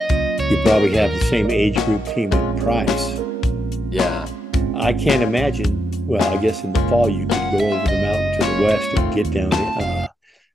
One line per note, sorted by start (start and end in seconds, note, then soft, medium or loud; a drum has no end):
0.00 0.36 D#5 medium
0.09 0.22 C#2 medium
0.09 2.28 F#3 medium
0.09 2.28 A#3 medium
0.09 2.28 C#4 medium
0.09 2.28 F4 medium
0.09 kick medium
0.09 closed hi-hat medium
0.38 0.72 C#2 medium
0.38 0.65 C#5 medium
0.38 closed hi-hat medium
0.65 0.83 D#3 medium
0.65 0.84 A#3 medium
0.65 0.84 C#4 medium
0.65 0.84 F#4 medium
0.65 0.93 A#4 medium
0.65 snare loud
0.65 closed hi-hat medium
0.81 muted fingered electric bass stroke soft
0.94 1.15 D#2 medium
0.94 1.46 A#4 medium
0.94 closed hi-hat medium
1.21 2.08 A#1 medium
1.21 kick medium
1.21 closed hi-hat medium
1.45 1.75 A#4 medium
1.45 1.48 D5 medium
1.49 1.76 D#5 medium
1.49 closed hi-hat medium
1.76 1.94 D#3 medium
1.76 1.94 A#3 medium
1.76 1.95 C#4 medium
1.76 1.95 F#4 medium
1.76 2.03 A#4 medium
1.76 2.05 D#5 medium
1.76 snare loud
1.76 closed hi-hat medium
2.05 2.31 A#4 medium
2.05 2.33 D#5 medium
2.05 closed hi-hat medium
2.32 3.19 A#1 medium
2.32 2.50 G#3 medium
2.32 4.50 G#3 medium
2.32 4.50 C4 medium
2.32 4.50 C#4 medium
2.32 2.50 C#4 medium
2.32 4.50 F4 medium
2.32 2.50 F4 medium
2.32 2.58 G#4 medium
2.32 2.60 C#5 medium
2.32 kick loud
2.32 closed hi-hat medium
2.60 2.86 G#4 medium
2.60 2.87 C#5 medium
2.60 closed hi-hat soft
2.87 3.05 G#3 medium
2.87 3.06 C#4 loud
2.87 3.06 F4 medium
2.87 3.14 G#4 medium
2.87 3.15 C#5 medium
2.87 snare loud
2.87 closed hi-hat medium
3.16 4.24 A#4 medium
3.16 closed hi-hat medium
3.43 4.30 A#1 medium
3.43 kick medium
3.43 closed hi-hat medium
3.72 closed hi-hat medium
3.99 4.16 G#3 medium
3.99 4.17 C#4 medium
3.99 4.17 F4 medium
3.99 snare loud
3.99 closed hi-hat medium
4.26 closed hi-hat medium
4.53 4.66 G#1 medium
4.53 6.71 G#3 medium
4.53 6.71 C4 medium
4.53 6.71 C#4 medium
4.53 6.71 F4 medium
4.53 kick loud
4.53 closed hi-hat medium
4.82 5.16 G#1 medium
4.82 closed hi-hat medium
5.09 5.27 G#3 medium
5.09 5.27 C#4 medium
5.09 5.28 F4 medium
5.09 snare loud
5.09 closed hi-hat medium
5.26 muted fingered electric bass stroke soft
5.37 5.59 A#1 medium
5.37 closed hi-hat medium
5.64 6.51 F2 medium
5.64 kick medium
5.64 closed hi-hat medium
5.92 closed hi-hat medium
6.19 6.37 G#3 medium
6.19 6.38 C#4 medium
6.19 6.38 F4 medium
6.19 6.34 G#5 medium
6.19 snare loud
6.19 closed hi-hat medium
6.36 6.73 F5 medium
6.48 closed hi-hat medium
6.75 7.62 F#1 medium
6.75 8.38 G#3 medium
6.75 6.93 A#3 medium
6.75 8.38 A#3 medium
6.75 8.38 C#4 medium
6.75 6.93 C#4 medium
6.75 8.38 F4 medium
6.75 6.93 F4 medium
6.75 kick loud
6.75 closed hi-hat medium
7.04 closed hi-hat medium
7.30 7.48 A#3 medium
7.30 7.49 C#4 medium
7.30 7.49 F4 medium
7.30 7.60 F#5 medium
7.30 snare loud
7.30 closed hi-hat medium
7.58 7.88 E5 medium
7.58 closed hi-hat medium
7.72 7.90 C#4 soft
7.72 7.88 F4 soft
7.86 8.73 F#1 medium
7.86 8.44 D#5 medium
7.86 kick medium
7.86 closed hi-hat medium
8.13 closed hi-hat medium
8.41 8.97 G#3 soft
8.41 8.59 A#3 medium
8.41 8.97 A#3 soft
8.41 8.97 C#4 soft
8.41 8.59 C#4 medium
8.41 8.96 F4 medium
8.41 8.60 F4 medium
8.41 8.69 C#5 medium
8.41 snare loud
8.41 closed hi-hat medium
8.69 8.96 C#5 medium
8.69 closed hi-hat medium
8.96 9.08 F1 medium
8.96 9.14 D#3 medium
8.96 9.14 A3 medium
8.96 10.07 A3 medium
8.96 10.07 C4 soft
8.96 9.15 C4 medium
8.96 10.07 D#4 medium
8.96 10.07 F4 medium
8.96 9.15 F4 medium
8.96 kick loud
8.96 closed hi-hat medium
9.12 muted fingered electric bass stroke soft
9.24 9.58 D#2 medium
9.24 closed hi-hat medium
9.52 9.70 D#3 medium
9.52 9.70 A3 medium
9.52 9.70 C4 medium
9.52 9.71 F4 medium
9.52 9.80 A5 medium
9.52 snare loud
9.52 closed hi-hat medium
9.67 muted fingered electric bass stroke soft
9.80 10.01 F1 medium
9.80 10.07 F5 medium
9.80 closed hi-hat medium